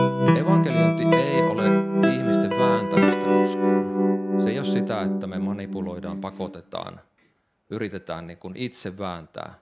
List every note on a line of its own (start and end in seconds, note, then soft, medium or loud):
0.00 0.28 C3 medium
0.00 1.58 G3 soft
0.00 0.70 E4 soft
0.00 1.12 B4 soft
0.28 3.02 E3 medium
0.70 2.02 E4 soft
1.12 2.51 B4 soft
1.58 2.97 G3 soft
2.03 3.08 E4 soft
2.51 3.12 B4 soft
2.97 6.47 G3 soft
3.03 6.53 D4 soft
3.08 6.58 F#4 soft
3.12 6.62 B4 medium